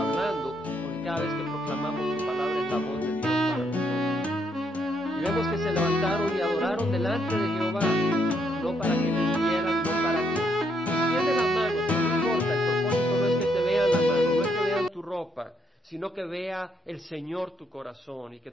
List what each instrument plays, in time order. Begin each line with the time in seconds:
Already playing: steel-string acoustic guitar C#4 E4, viola A4
0.13 steel-string acoustic guitar E2
0.64 steel-string acoustic guitar E3 A3 C#4 E4
1.16 steel-string acoustic guitar D3, viola E4
1.46 viola D4
1.67 steel-string acoustic guitar D3 A3 D4 F#4
1.96 viola F#4
2.17 steel-string acoustic guitar A2, viola F#4
2.69 steel-string acoustic guitar D3 A3 D4 F#4
3.02 steel-string acoustic guitar D4 F#4
3.23 steel-string acoustic guitar B2, viola D#4
3.56 viola B3
3.72 steel-string acoustic guitar F#3 B3 D#4 F#4, viola C#4
4.24 steel-string acoustic guitar G#2, viola D#4
4.54 viola C#4
4.74 steel-string acoustic guitar F#2, viola C#4
5.05 viola D#4
5.25 steel-string acoustic guitar E2, viola E4
5.55 viola G#4
5.76 steel-string acoustic guitar E3 G#3 B3 E4, viola F#4
6.06 steel-string acoustic guitar B3 E4, viola E4
6.28 steel-string acoustic guitar F#2, viola G#4
6.60 viola B3
6.78 steel-string acoustic guitar G#2, viola B3
7.09 viola C#4
7.28 steel-string acoustic guitar A2, viola E4
7.60 viola E4
7.80 steel-string acoustic guitar E3 A3 C#4 E4, viola F#4
8.11 steel-string acoustic guitar C#4 E4, viola E4
8.31 steel-string acoustic guitar E2, viola C#4
8.62 viola B3
8.82 steel-string acoustic guitar E3 A3 C#4 E4, viola B3
9.14 viola C#4
9.34 steel-string acoustic guitar E2, viola E4
9.66 viola E4
9.84 steel-string acoustic guitar E3 G#3 B3 E4, viola E4
10.16 viola F#4
10.36 steel-string acoustic guitar B2, viola G#4
10.61 viola D#4
10.69 viola E4
10.86 steel-string acoustic guitar E3 G#3 B3 E4, viola E4
11.18 steel-string acoustic guitar B3 E4, viola F#4
11.39 steel-string acoustic guitar E2
11.69 viola G#4
11.89 steel-string acoustic guitar E3 G#3 B3 E4, viola E4
12.20 steel-string acoustic guitar B3 E4, viola F#4
12.40 steel-string acoustic guitar B2, viola G#4
12.90 steel-string acoustic guitar E3 G#3 B3 E4, viola B4
13.41 steel-string acoustic guitar E2, viola B4
13.92 steel-string acoustic guitar E3 G#3 B3 E4
14.44 steel-string acoustic guitar B2, viola G#4
14.76 viola F#4